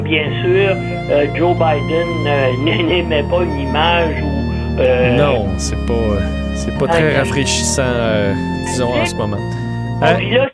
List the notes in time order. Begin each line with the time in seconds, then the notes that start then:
Already playing: G1 G2 D3 G3 A#3 A4 A#4
0.03 A#4
0.24 A#1 A#2 D3 F5
0.38 C3
0.47 F3
0.57 D3
0.69 A#3
0.75 C3
0.91 D3 C5
1.08 C3
1.13 A#4
1.27 D3
1.35 C5
1.43 C3
1.57 A#2 C6
1.61 D3
1.77 C3 F3
1.94 D3
2.02 A#3
2.09 C3
2.23 D3 C5
2.41 C3 A#4
2.57 D3
2.66 C5
2.74 C3
2.87 D#2 G3 A#5
3.04 A#3
3.09 A#2
3.21 G3
3.30 G3
3.38 A#3
3.51 G3 D#5
3.70 A#3 D5
3.88 G3
3.94 D#5
4.03 A#3
4.16 D#2 G3 A5
4.35 A#2 A#3
4.50 G3
4.59 G3
4.68 A#3
4.80 G3 D#5 G5
4.98 A#3
5.02 D5
5.16 G3
5.23 D#5
5.31 A#3
5.44 C#2 F3 D#5
5.61 D#3
5.65 G#2
5.78 F3
5.86 G#3
5.94 D#3
6.09 F3 D#5
6.26 D#3
6.30 C#5
6.43 F3
6.53 D#5
6.60 D#3
6.75 D#2 G3 A#5
6.92 A#3
6.98 A#2
7.09 G3
7.20 G3
7.24 A#3
7.41 G3 D#5
7.57 A#3
7.62 D5
7.72 G3
7.83 D#5
7.88 A#3
8.04 F1 F2 F3 A5
8.20 D3
8.27 C3
8.37 F3
8.48 F3
8.54 D3
8.71 F3 C5
8.87 D3
8.94 A#4
9.03 F3
9.16 C5
9.20 D3
9.36 A#1 A#2 F3 A#5
9.53 C3
9.62 A#3
9.68 F3
9.84 C3 F3
10.02 F3
10.07 C5
10.21 C3
10.29 A#4
10.38 F3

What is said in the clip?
bien sûr, euh, Joe Biden n'aimait pas une image où non, c'est pas c'est pas très rafraîchissant, disons en ce moment. Hein? là,